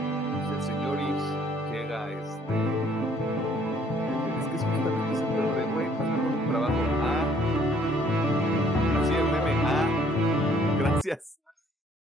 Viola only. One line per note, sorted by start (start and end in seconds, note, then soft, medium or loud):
0.00 0.35 B3 soft
0.33 2.28 D4 soft
2.50 2.67 A3 medium
2.66 2.86 C4 soft
2.85 3.04 A3 medium
3.02 3.19 C4 soft
3.20 3.38 A3 medium
3.37 3.56 C4 medium
3.55 3.73 A3 medium
3.72 3.89 C4 soft
3.89 4.09 A3 soft
4.08 4.27 C4 medium
4.26 4.44 A3 soft
4.43 4.60 C4 soft
4.61 4.80 A3 medium
4.78 4.97 C4 medium
4.96 5.14 A3 medium
5.12 5.29 C4 medium
5.29 5.48 A3 medium
5.46 5.65 C4 medium
5.63 5.82 A3 medium
5.81 5.98 C4 medium
5.99 6.18 A3 medium
6.16 6.35 C4 medium
6.33 6.52 A3 medium
6.51 6.68 C4 medium
6.69 6.87 E4 medium
6.86 7.06 D4 medium
7.04 7.22 E4 medium
7.21 7.38 D4 medium
7.38 7.57 E4 medium
7.55 7.74 D4 medium
7.73 7.91 E4 medium
7.89 8.05 D4 medium
8.06 8.25 E4 medium
8.24 8.43 D4 medium
8.42 8.59 E4 medium
8.58 8.74 D4 medium
8.75 8.93 E4 medium
8.92 9.10 D4 medium
9.09 9.27 E4 medium
9.26 9.43 D4 medium
9.44 9.63 E4 medium
9.62 9.81 D4 medium
9.79 9.99 E4 medium
9.97 10.14 D4 medium
10.14 10.34 E4 medium
10.32 10.51 D4 medium
10.50 10.69 E4 medium
10.67 10.83 D4 medium
10.84 11.01 D4 medium